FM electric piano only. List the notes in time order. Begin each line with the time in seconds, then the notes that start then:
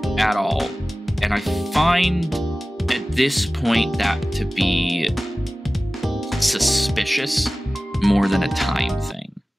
0.03 G#3 C4 D#4 G4
1.46 G#3 C4 D#4 G4
2.32 A#3 D4 F4 G4
3.75 A#3 D4 F4 G4
4.60 A#3 C4 D#4 F4
6.03 A#3 B3 D#4 G4
6.10 C4
6.60 A#3 D4 D#4 F4
6.68 G4
7.75 C6
8.04 A#5
8.32 A#3 D4 D#4 G4 A#5
8.52 G5
8.61 F5
8.89 D#5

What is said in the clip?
at all, and I find at this point that to be suspicious more than a time thing.